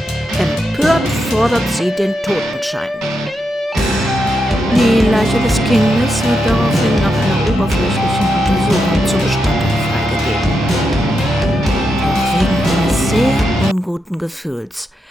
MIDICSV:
0, 0, Header, 1, 6, 480
1, 0, Start_track
1, 0, Tempo, 493016
1, 1747, Time_signature, 4, 2, 24, 8
1, 13352, End_track
2, 0, Start_track
2, 0, Title_t, "Lead electric guitar"
2, 0, Program_c, 0, 29
2, 0, Note_on_c, 0, 72, 103
2, 342, Note_on_c, 0, 74, 95
2, 346, Note_off_c, 0, 72, 0
2, 549, Note_off_c, 0, 74, 0
2, 565, Note_on_c, 0, 72, 97
2, 1129, Note_off_c, 0, 72, 0
2, 1141, Note_on_c, 0, 72, 93
2, 1590, Note_off_c, 0, 72, 0
2, 1621, Note_on_c, 0, 72, 83
2, 1747, Note_off_c, 0, 72, 0
2, 1750, Note_on_c, 0, 74, 90
2, 3148, Note_off_c, 0, 74, 0
2, 3187, Note_on_c, 0, 74, 86
2, 3626, Note_on_c, 0, 81, 103
2, 3680, Note_off_c, 0, 74, 0
2, 3971, Note_off_c, 0, 81, 0
2, 3975, Note_on_c, 0, 79, 104
2, 4338, Note_on_c, 0, 74, 92
2, 4370, Note_off_c, 0, 79, 0
2, 4408, Note_off_c, 0, 74, 0
2, 4586, Note_on_c, 0, 76, 100
2, 5049, Note_off_c, 0, 76, 0
2, 5078, Note_on_c, 0, 77, 92
2, 5535, Note_off_c, 0, 77, 0
2, 5547, Note_on_c, 0, 74, 97
2, 5772, Note_on_c, 0, 72, 82
2, 5786, Note_off_c, 0, 74, 0
2, 6033, Note_on_c, 0, 74, 84
2, 6044, Note_off_c, 0, 72, 0
2, 6271, Note_off_c, 0, 74, 0
2, 6283, Note_on_c, 0, 74, 84
2, 7213, Note_off_c, 0, 74, 0
2, 7545, Note_on_c, 0, 81, 112
2, 7756, Note_off_c, 0, 81, 0
2, 7760, Note_on_c, 0, 79, 101
2, 7982, Note_off_c, 0, 79, 0
2, 7994, Note_on_c, 0, 79, 105
2, 8435, Note_off_c, 0, 79, 0
2, 8499, Note_on_c, 0, 76, 98
2, 8725, Note_off_c, 0, 76, 0
2, 8729, Note_on_c, 0, 74, 87
2, 8940, Note_off_c, 0, 74, 0
2, 8971, Note_on_c, 0, 72, 92
2, 9032, Note_off_c, 0, 72, 0
2, 9219, Note_on_c, 0, 77, 92
2, 10845, Note_off_c, 0, 77, 0
2, 10891, Note_on_c, 0, 74, 92
2, 11326, Note_off_c, 0, 74, 0
2, 11339, Note_on_c, 0, 81, 108
2, 11678, Note_off_c, 0, 81, 0
2, 11709, Note_on_c, 0, 79, 101
2, 12070, Note_on_c, 0, 74, 81
2, 12079, Note_off_c, 0, 79, 0
2, 12303, Note_off_c, 0, 74, 0
2, 12307, Note_on_c, 0, 76, 88
2, 12766, Note_off_c, 0, 76, 0
2, 12770, Note_on_c, 0, 77, 91
2, 13262, Note_off_c, 0, 77, 0
2, 13266, Note_on_c, 0, 74, 100
2, 13352, Note_off_c, 0, 74, 0
2, 13352, End_track
3, 0, Start_track
3, 0, Title_t, "Overdriven electric guitar"
3, 0, Program_c, 1, 29
3, 3652, Note_on_c, 1, 48, 86
3, 3659, Note_on_c, 1, 55, 88
3, 3671, Note_on_c, 1, 60, 94
3, 3675, Note_on_c, 1, 64, 92
3, 3683, Note_on_c, 1, 67, 94
3, 3691, Note_on_c, 1, 72, 105
3, 4363, Note_off_c, 1, 48, 0
3, 4366, Note_off_c, 1, 55, 0
3, 4367, Note_off_c, 1, 72, 0
3, 4372, Note_off_c, 1, 60, 0
3, 4374, Note_off_c, 1, 64, 0
3, 4375, Note_off_c, 1, 67, 0
3, 4379, Note_on_c, 1, 72, 95
3, 4387, Note_on_c, 1, 67, 76
3, 4401, Note_on_c, 1, 60, 75
3, 4401, Note_on_c, 1, 64, 85
3, 4404, Note_on_c, 1, 55, 74
3, 4415, Note_on_c, 1, 48, 72
3, 5083, Note_off_c, 1, 48, 0
3, 5085, Note_off_c, 1, 72, 0
3, 5089, Note_off_c, 1, 55, 0
3, 5090, Note_off_c, 1, 67, 0
3, 5094, Note_on_c, 1, 48, 79
3, 5096, Note_off_c, 1, 64, 0
3, 5097, Note_off_c, 1, 60, 0
3, 5101, Note_on_c, 1, 55, 81
3, 5108, Note_on_c, 1, 60, 82
3, 5123, Note_on_c, 1, 64, 80
3, 5127, Note_on_c, 1, 67, 87
3, 5135, Note_on_c, 1, 72, 92
3, 5324, Note_off_c, 1, 48, 0
3, 5327, Note_off_c, 1, 55, 0
3, 5330, Note_off_c, 1, 60, 0
3, 5338, Note_off_c, 1, 64, 0
3, 5340, Note_off_c, 1, 67, 0
3, 5344, Note_off_c, 1, 72, 0
3, 5346, Note_on_c, 1, 38, 98
3, 5358, Note_on_c, 1, 45, 98
3, 5367, Note_on_c, 1, 50, 93
3, 5377, Note_on_c, 1, 57, 108
3, 5386, Note_on_c, 1, 65, 105
3, 6049, Note_off_c, 1, 38, 0
3, 6055, Note_off_c, 1, 45, 0
3, 6059, Note_off_c, 1, 50, 0
3, 6064, Note_off_c, 1, 57, 0
3, 6069, Note_off_c, 1, 65, 0
3, 6071, Note_on_c, 1, 38, 79
3, 6080, Note_on_c, 1, 45, 73
3, 6091, Note_on_c, 1, 50, 81
3, 6098, Note_on_c, 1, 57, 77
3, 6112, Note_on_c, 1, 65, 84
3, 6771, Note_off_c, 1, 38, 0
3, 6776, Note_off_c, 1, 45, 0
3, 6781, Note_off_c, 1, 50, 0
3, 6782, Note_off_c, 1, 65, 0
3, 6785, Note_off_c, 1, 57, 0
3, 6793, Note_on_c, 1, 65, 79
3, 6804, Note_on_c, 1, 57, 84
3, 6811, Note_on_c, 1, 50, 75
3, 6821, Note_on_c, 1, 45, 76
3, 6831, Note_on_c, 1, 38, 74
3, 7253, Note_off_c, 1, 65, 0
3, 7258, Note_off_c, 1, 57, 0
3, 7261, Note_off_c, 1, 50, 0
3, 7266, Note_off_c, 1, 45, 0
3, 7271, Note_off_c, 1, 38, 0
3, 7506, Note_on_c, 1, 48, 88
3, 7512, Note_on_c, 1, 55, 84
3, 7519, Note_on_c, 1, 60, 88
3, 7532, Note_on_c, 1, 64, 91
3, 7541, Note_on_c, 1, 67, 90
3, 7541, Note_on_c, 1, 72, 104
3, 8210, Note_off_c, 1, 48, 0
3, 8211, Note_off_c, 1, 72, 0
3, 8213, Note_off_c, 1, 55, 0
3, 8216, Note_off_c, 1, 60, 0
3, 8218, Note_off_c, 1, 67, 0
3, 8223, Note_off_c, 1, 64, 0
3, 8223, Note_on_c, 1, 72, 83
3, 8230, Note_on_c, 1, 67, 90
3, 8245, Note_on_c, 1, 60, 77
3, 8246, Note_on_c, 1, 64, 79
3, 8257, Note_on_c, 1, 55, 73
3, 8261, Note_on_c, 1, 48, 76
3, 8927, Note_off_c, 1, 48, 0
3, 8929, Note_off_c, 1, 72, 0
3, 8932, Note_off_c, 1, 67, 0
3, 8939, Note_on_c, 1, 48, 79
3, 8940, Note_off_c, 1, 55, 0
3, 8940, Note_off_c, 1, 60, 0
3, 8940, Note_off_c, 1, 64, 0
3, 8952, Note_on_c, 1, 55, 78
3, 8956, Note_on_c, 1, 60, 80
3, 8963, Note_on_c, 1, 64, 90
3, 8972, Note_on_c, 1, 67, 90
3, 8981, Note_on_c, 1, 72, 92
3, 9167, Note_off_c, 1, 48, 0
3, 9173, Note_off_c, 1, 55, 0
3, 9175, Note_off_c, 1, 60, 0
3, 9179, Note_off_c, 1, 64, 0
3, 9183, Note_off_c, 1, 67, 0
3, 9184, Note_on_c, 1, 38, 99
3, 9188, Note_off_c, 1, 72, 0
3, 9192, Note_on_c, 1, 45, 95
3, 9200, Note_on_c, 1, 50, 103
3, 9215, Note_on_c, 1, 57, 109
3, 9222, Note_on_c, 1, 65, 107
3, 9888, Note_off_c, 1, 38, 0
3, 9894, Note_off_c, 1, 45, 0
3, 9898, Note_off_c, 1, 50, 0
3, 9900, Note_on_c, 1, 38, 78
3, 9906, Note_off_c, 1, 57, 0
3, 9909, Note_off_c, 1, 65, 0
3, 9910, Note_on_c, 1, 45, 66
3, 9924, Note_on_c, 1, 50, 79
3, 9925, Note_on_c, 1, 57, 78
3, 9937, Note_on_c, 1, 65, 85
3, 10609, Note_off_c, 1, 38, 0
3, 10610, Note_off_c, 1, 65, 0
3, 10614, Note_off_c, 1, 45, 0
3, 10621, Note_off_c, 1, 50, 0
3, 10621, Note_on_c, 1, 65, 84
3, 10622, Note_off_c, 1, 57, 0
3, 10631, Note_on_c, 1, 57, 74
3, 10644, Note_on_c, 1, 50, 84
3, 10652, Note_on_c, 1, 45, 73
3, 10663, Note_on_c, 1, 38, 62
3, 11090, Note_off_c, 1, 65, 0
3, 11095, Note_off_c, 1, 57, 0
3, 11101, Note_off_c, 1, 50, 0
3, 11105, Note_off_c, 1, 45, 0
3, 11110, Note_off_c, 1, 38, 0
3, 11339, Note_on_c, 1, 48, 83
3, 11344, Note_on_c, 1, 55, 86
3, 11354, Note_on_c, 1, 60, 92
3, 11363, Note_on_c, 1, 64, 95
3, 11371, Note_on_c, 1, 67, 103
3, 11376, Note_on_c, 1, 72, 101
3, 12041, Note_off_c, 1, 72, 0
3, 12049, Note_off_c, 1, 48, 0
3, 12049, Note_off_c, 1, 67, 0
3, 12052, Note_off_c, 1, 55, 0
3, 12053, Note_on_c, 1, 72, 88
3, 12056, Note_off_c, 1, 60, 0
3, 12061, Note_off_c, 1, 64, 0
3, 12061, Note_on_c, 1, 67, 82
3, 12072, Note_on_c, 1, 64, 85
3, 12075, Note_on_c, 1, 60, 76
3, 12083, Note_on_c, 1, 55, 79
3, 12092, Note_on_c, 1, 48, 74
3, 12758, Note_off_c, 1, 48, 0
3, 12766, Note_off_c, 1, 72, 0
3, 12770, Note_off_c, 1, 67, 0
3, 12770, Note_on_c, 1, 48, 79
3, 12772, Note_off_c, 1, 55, 0
3, 12775, Note_off_c, 1, 64, 0
3, 12777, Note_off_c, 1, 60, 0
3, 12784, Note_on_c, 1, 55, 84
3, 12788, Note_on_c, 1, 60, 82
3, 12798, Note_on_c, 1, 64, 90
3, 12808, Note_on_c, 1, 67, 90
3, 12810, Note_on_c, 1, 72, 93
3, 13004, Note_off_c, 1, 48, 0
3, 13011, Note_off_c, 1, 55, 0
3, 13013, Note_off_c, 1, 60, 0
3, 13018, Note_off_c, 1, 64, 0
3, 13023, Note_off_c, 1, 67, 0
3, 13024, Note_off_c, 1, 72, 0
3, 13029, Note_on_c, 1, 38, 89
3, 13036, Note_on_c, 1, 45, 100
3, 13041, Note_on_c, 1, 50, 99
3, 13052, Note_on_c, 1, 57, 101
3, 13068, Note_on_c, 1, 65, 101
3, 13352, Note_off_c, 1, 38, 0
3, 13352, Note_off_c, 1, 45, 0
3, 13352, Note_off_c, 1, 50, 0
3, 13352, Note_off_c, 1, 57, 0
3, 13352, Note_off_c, 1, 65, 0
3, 13352, End_track
4, 0, Start_track
4, 0, Title_t, "Overdriven electric guitar"
4, 0, Program_c, 2, 29
4, 308, Note_on_c, 2, 38, 86
4, 308, Note_on_c, 2, 45, 98
4, 315, Note_on_c, 2, 50, 93
4, 499, Note_off_c, 2, 38, 0
4, 500, Note_off_c, 2, 45, 0
4, 503, Note_off_c, 2, 50, 0
4, 1013, Note_on_c, 2, 38, 89
4, 1018, Note_on_c, 2, 45, 95
4, 1028, Note_on_c, 2, 50, 102
4, 1212, Note_off_c, 2, 38, 0
4, 1214, Note_off_c, 2, 45, 0
4, 1219, Note_off_c, 2, 50, 0
4, 1492, Note_on_c, 2, 38, 80
4, 1496, Note_on_c, 2, 45, 95
4, 1497, Note_on_c, 2, 50, 104
4, 1691, Note_off_c, 2, 38, 0
4, 1693, Note_off_c, 2, 45, 0
4, 1693, Note_off_c, 2, 50, 0
4, 2212, Note_on_c, 2, 38, 89
4, 2222, Note_on_c, 2, 45, 88
4, 2228, Note_on_c, 2, 50, 93
4, 2411, Note_off_c, 2, 38, 0
4, 2416, Note_off_c, 2, 45, 0
4, 2419, Note_off_c, 2, 50, 0
4, 2942, Note_on_c, 2, 38, 84
4, 2953, Note_on_c, 2, 45, 85
4, 2955, Note_on_c, 2, 50, 96
4, 3135, Note_off_c, 2, 38, 0
4, 3141, Note_off_c, 2, 45, 0
4, 3142, Note_off_c, 2, 50, 0
4, 3658, Note_on_c, 2, 48, 88
4, 3673, Note_on_c, 2, 55, 96
4, 3682, Note_on_c, 2, 60, 104
4, 5324, Note_off_c, 2, 48, 0
4, 5332, Note_off_c, 2, 55, 0
4, 5336, Note_off_c, 2, 60, 0
4, 5342, Note_on_c, 2, 38, 87
4, 5351, Note_on_c, 2, 45, 98
4, 5368, Note_on_c, 2, 50, 93
4, 7006, Note_off_c, 2, 38, 0
4, 7011, Note_off_c, 2, 45, 0
4, 7019, Note_off_c, 2, 50, 0
4, 7020, Note_on_c, 2, 38, 82
4, 7036, Note_on_c, 2, 45, 92
4, 7052, Note_on_c, 2, 50, 88
4, 7246, Note_off_c, 2, 38, 0
4, 7254, Note_off_c, 2, 45, 0
4, 7262, Note_off_c, 2, 50, 0
4, 7518, Note_on_c, 2, 48, 94
4, 7532, Note_on_c, 2, 55, 96
4, 7546, Note_on_c, 2, 60, 96
4, 9176, Note_off_c, 2, 48, 0
4, 9180, Note_on_c, 2, 38, 91
4, 9184, Note_off_c, 2, 55, 0
4, 9191, Note_off_c, 2, 60, 0
4, 9195, Note_on_c, 2, 45, 104
4, 9205, Note_on_c, 2, 50, 115
4, 10845, Note_off_c, 2, 38, 0
4, 10857, Note_on_c, 2, 38, 73
4, 10858, Note_off_c, 2, 45, 0
4, 10863, Note_off_c, 2, 50, 0
4, 10877, Note_on_c, 2, 45, 90
4, 10887, Note_on_c, 2, 50, 93
4, 11087, Note_off_c, 2, 38, 0
4, 11097, Note_off_c, 2, 45, 0
4, 11102, Note_off_c, 2, 50, 0
4, 11342, Note_on_c, 2, 48, 83
4, 11352, Note_on_c, 2, 55, 84
4, 11369, Note_on_c, 2, 60, 98
4, 13010, Note_off_c, 2, 48, 0
4, 13015, Note_off_c, 2, 55, 0
4, 13016, Note_on_c, 2, 38, 83
4, 13024, Note_off_c, 2, 60, 0
4, 13028, Note_on_c, 2, 45, 94
4, 13039, Note_on_c, 2, 50, 92
4, 13352, Note_off_c, 2, 38, 0
4, 13352, Note_off_c, 2, 45, 0
4, 13352, Note_off_c, 2, 50, 0
4, 13352, End_track
5, 0, Start_track
5, 0, Title_t, "Picked electric bass"
5, 0, Program_c, 3, 34
5, 71, Note_on_c, 3, 26, 75
5, 219, Note_off_c, 3, 26, 0
5, 322, Note_on_c, 3, 26, 86
5, 467, Note_off_c, 3, 26, 0
5, 559, Note_on_c, 3, 33, 80
5, 704, Note_off_c, 3, 33, 0
5, 799, Note_on_c, 3, 26, 87
5, 944, Note_off_c, 3, 26, 0
5, 1029, Note_on_c, 3, 26, 87
5, 1177, Note_off_c, 3, 26, 0
5, 1282, Note_on_c, 3, 26, 83
5, 1427, Note_off_c, 3, 26, 0
5, 1517, Note_on_c, 3, 35, 83
5, 1663, Note_off_c, 3, 35, 0
5, 3678, Note_on_c, 3, 36, 94
5, 3880, Note_off_c, 3, 36, 0
5, 3909, Note_on_c, 3, 36, 89
5, 4114, Note_off_c, 3, 36, 0
5, 4148, Note_on_c, 3, 36, 93
5, 4354, Note_off_c, 3, 36, 0
5, 4392, Note_on_c, 3, 36, 86
5, 4596, Note_off_c, 3, 36, 0
5, 4627, Note_on_c, 3, 36, 97
5, 4833, Note_off_c, 3, 36, 0
5, 4876, Note_on_c, 3, 36, 87
5, 5078, Note_off_c, 3, 36, 0
5, 5103, Note_on_c, 3, 36, 92
5, 5310, Note_off_c, 3, 36, 0
5, 5351, Note_on_c, 3, 26, 93
5, 5555, Note_off_c, 3, 26, 0
5, 5583, Note_on_c, 3, 26, 98
5, 5790, Note_off_c, 3, 26, 0
5, 5824, Note_on_c, 3, 26, 83
5, 6030, Note_off_c, 3, 26, 0
5, 6070, Note_on_c, 3, 26, 89
5, 6274, Note_off_c, 3, 26, 0
5, 6317, Note_on_c, 3, 26, 81
5, 6518, Note_off_c, 3, 26, 0
5, 6556, Note_on_c, 3, 26, 97
5, 6757, Note_off_c, 3, 26, 0
5, 6802, Note_on_c, 3, 26, 99
5, 7001, Note_off_c, 3, 26, 0
5, 7034, Note_on_c, 3, 26, 92
5, 7236, Note_off_c, 3, 26, 0
5, 7275, Note_on_c, 3, 35, 88
5, 7477, Note_off_c, 3, 35, 0
5, 7521, Note_on_c, 3, 36, 103
5, 7720, Note_off_c, 3, 36, 0
5, 7753, Note_on_c, 3, 36, 80
5, 7956, Note_off_c, 3, 36, 0
5, 7989, Note_on_c, 3, 36, 90
5, 8194, Note_off_c, 3, 36, 0
5, 8239, Note_on_c, 3, 36, 83
5, 8440, Note_off_c, 3, 36, 0
5, 8468, Note_on_c, 3, 36, 99
5, 8674, Note_off_c, 3, 36, 0
5, 8716, Note_on_c, 3, 36, 92
5, 8918, Note_off_c, 3, 36, 0
5, 8956, Note_on_c, 3, 36, 94
5, 9158, Note_off_c, 3, 36, 0
5, 9195, Note_on_c, 3, 26, 87
5, 9398, Note_off_c, 3, 26, 0
5, 9428, Note_on_c, 3, 26, 97
5, 9634, Note_off_c, 3, 26, 0
5, 9668, Note_on_c, 3, 26, 87
5, 9875, Note_off_c, 3, 26, 0
5, 9908, Note_on_c, 3, 26, 84
5, 10115, Note_off_c, 3, 26, 0
5, 10161, Note_on_c, 3, 26, 80
5, 10362, Note_off_c, 3, 26, 0
5, 10387, Note_on_c, 3, 26, 96
5, 10595, Note_off_c, 3, 26, 0
5, 10643, Note_on_c, 3, 26, 90
5, 10843, Note_off_c, 3, 26, 0
5, 10882, Note_on_c, 3, 26, 97
5, 11083, Note_off_c, 3, 26, 0
5, 11125, Note_on_c, 3, 26, 84
5, 11325, Note_off_c, 3, 26, 0
5, 11358, Note_on_c, 3, 36, 97
5, 11561, Note_off_c, 3, 36, 0
5, 11595, Note_on_c, 3, 36, 84
5, 11800, Note_off_c, 3, 36, 0
5, 11836, Note_on_c, 3, 36, 91
5, 12040, Note_off_c, 3, 36, 0
5, 12083, Note_on_c, 3, 36, 90
5, 12284, Note_off_c, 3, 36, 0
5, 12305, Note_on_c, 3, 36, 92
5, 12514, Note_off_c, 3, 36, 0
5, 12561, Note_on_c, 3, 36, 91
5, 12763, Note_off_c, 3, 36, 0
5, 12797, Note_on_c, 3, 37, 92
5, 13039, Note_on_c, 3, 26, 93
5, 13053, Note_off_c, 3, 37, 0
5, 13241, Note_off_c, 3, 26, 0
5, 13270, Note_on_c, 3, 26, 94
5, 13352, Note_off_c, 3, 26, 0
5, 13352, End_track
6, 0, Start_track
6, 0, Title_t, "Drums"
6, 83, Note_on_c, 9, 51, 68
6, 181, Note_off_c, 9, 51, 0
6, 324, Note_on_c, 9, 51, 81
6, 421, Note_off_c, 9, 51, 0
6, 556, Note_on_c, 9, 51, 59
6, 653, Note_off_c, 9, 51, 0
6, 794, Note_on_c, 9, 51, 85
6, 805, Note_on_c, 9, 38, 103
6, 891, Note_off_c, 9, 51, 0
6, 902, Note_off_c, 9, 38, 0
6, 1029, Note_on_c, 9, 51, 60
6, 1127, Note_off_c, 9, 51, 0
6, 1271, Note_on_c, 9, 51, 84
6, 1368, Note_off_c, 9, 51, 0
6, 1405, Note_on_c, 9, 38, 31
6, 1502, Note_off_c, 9, 38, 0
6, 1513, Note_on_c, 9, 51, 57
6, 1611, Note_off_c, 9, 51, 0
6, 3673, Note_on_c, 9, 36, 118
6, 3676, Note_on_c, 9, 49, 127
6, 3676, Note_on_c, 9, 57, 66
6, 3770, Note_off_c, 9, 36, 0
6, 3773, Note_off_c, 9, 49, 0
6, 3773, Note_off_c, 9, 57, 0
6, 4157, Note_on_c, 9, 57, 56
6, 4254, Note_off_c, 9, 57, 0
6, 4390, Note_on_c, 9, 36, 80
6, 4488, Note_off_c, 9, 36, 0
6, 4627, Note_on_c, 9, 57, 59
6, 4637, Note_on_c, 9, 38, 110
6, 4724, Note_off_c, 9, 57, 0
6, 4735, Note_off_c, 9, 38, 0
6, 4870, Note_on_c, 9, 36, 89
6, 4968, Note_off_c, 9, 36, 0
6, 5012, Note_on_c, 9, 38, 36
6, 5110, Note_off_c, 9, 38, 0
6, 5112, Note_on_c, 9, 57, 61
6, 5209, Note_off_c, 9, 57, 0
6, 5347, Note_on_c, 9, 36, 106
6, 5445, Note_off_c, 9, 36, 0
6, 5593, Note_on_c, 9, 57, 60
6, 5690, Note_off_c, 9, 57, 0
6, 6069, Note_on_c, 9, 57, 64
6, 6166, Note_off_c, 9, 57, 0
6, 6312, Note_on_c, 9, 36, 81
6, 6409, Note_off_c, 9, 36, 0
6, 6550, Note_on_c, 9, 57, 63
6, 6561, Note_on_c, 9, 38, 111
6, 6647, Note_off_c, 9, 57, 0
6, 6658, Note_off_c, 9, 38, 0
6, 6793, Note_on_c, 9, 36, 82
6, 6891, Note_off_c, 9, 36, 0
6, 6929, Note_on_c, 9, 38, 35
6, 7027, Note_off_c, 9, 38, 0
6, 7030, Note_on_c, 9, 57, 68
6, 7128, Note_off_c, 9, 57, 0
6, 7272, Note_on_c, 9, 36, 73
6, 7369, Note_off_c, 9, 36, 0
6, 7512, Note_on_c, 9, 36, 111
6, 7512, Note_on_c, 9, 57, 67
6, 7609, Note_off_c, 9, 57, 0
6, 7610, Note_off_c, 9, 36, 0
6, 7996, Note_on_c, 9, 57, 63
6, 8093, Note_off_c, 9, 57, 0
6, 8235, Note_on_c, 9, 36, 82
6, 8332, Note_off_c, 9, 36, 0
6, 8468, Note_on_c, 9, 57, 65
6, 8479, Note_on_c, 9, 38, 109
6, 8566, Note_off_c, 9, 57, 0
6, 8576, Note_off_c, 9, 38, 0
6, 8713, Note_on_c, 9, 36, 88
6, 8811, Note_off_c, 9, 36, 0
6, 8848, Note_on_c, 9, 38, 33
6, 8945, Note_off_c, 9, 38, 0
6, 8950, Note_on_c, 9, 57, 62
6, 9047, Note_off_c, 9, 57, 0
6, 9194, Note_on_c, 9, 36, 103
6, 9291, Note_off_c, 9, 36, 0
6, 9440, Note_on_c, 9, 57, 61
6, 9537, Note_off_c, 9, 57, 0
6, 9919, Note_on_c, 9, 57, 60
6, 10016, Note_off_c, 9, 57, 0
6, 10159, Note_on_c, 9, 36, 79
6, 10256, Note_off_c, 9, 36, 0
6, 10402, Note_on_c, 9, 57, 65
6, 10413, Note_on_c, 9, 38, 113
6, 10500, Note_off_c, 9, 57, 0
6, 10510, Note_off_c, 9, 38, 0
6, 10639, Note_on_c, 9, 36, 89
6, 10737, Note_off_c, 9, 36, 0
6, 10885, Note_on_c, 9, 57, 69
6, 10983, Note_off_c, 9, 57, 0
6, 11119, Note_on_c, 9, 36, 79
6, 11216, Note_off_c, 9, 36, 0
6, 11355, Note_on_c, 9, 57, 64
6, 11356, Note_on_c, 9, 36, 115
6, 11452, Note_off_c, 9, 57, 0
6, 11454, Note_off_c, 9, 36, 0
6, 11833, Note_on_c, 9, 57, 66
6, 11930, Note_off_c, 9, 57, 0
6, 12077, Note_on_c, 9, 36, 83
6, 12174, Note_off_c, 9, 36, 0
6, 12311, Note_on_c, 9, 57, 59
6, 12322, Note_on_c, 9, 38, 115
6, 12408, Note_off_c, 9, 57, 0
6, 12419, Note_off_c, 9, 38, 0
6, 12559, Note_on_c, 9, 36, 88
6, 12656, Note_off_c, 9, 36, 0
6, 12699, Note_on_c, 9, 38, 34
6, 12797, Note_off_c, 9, 38, 0
6, 12810, Note_on_c, 9, 57, 64
6, 12907, Note_off_c, 9, 57, 0
6, 13039, Note_on_c, 9, 36, 108
6, 13136, Note_off_c, 9, 36, 0
6, 13275, Note_on_c, 9, 57, 60
6, 13352, Note_off_c, 9, 57, 0
6, 13352, End_track
0, 0, End_of_file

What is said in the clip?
Empört fordert sie den Totenschein. Die Leiche des Kindes wird daraufhin nach einer oberflächlichen Untersuchung zur Bestattung freigegeben. Doch wegen eines sehr unguten Gefühls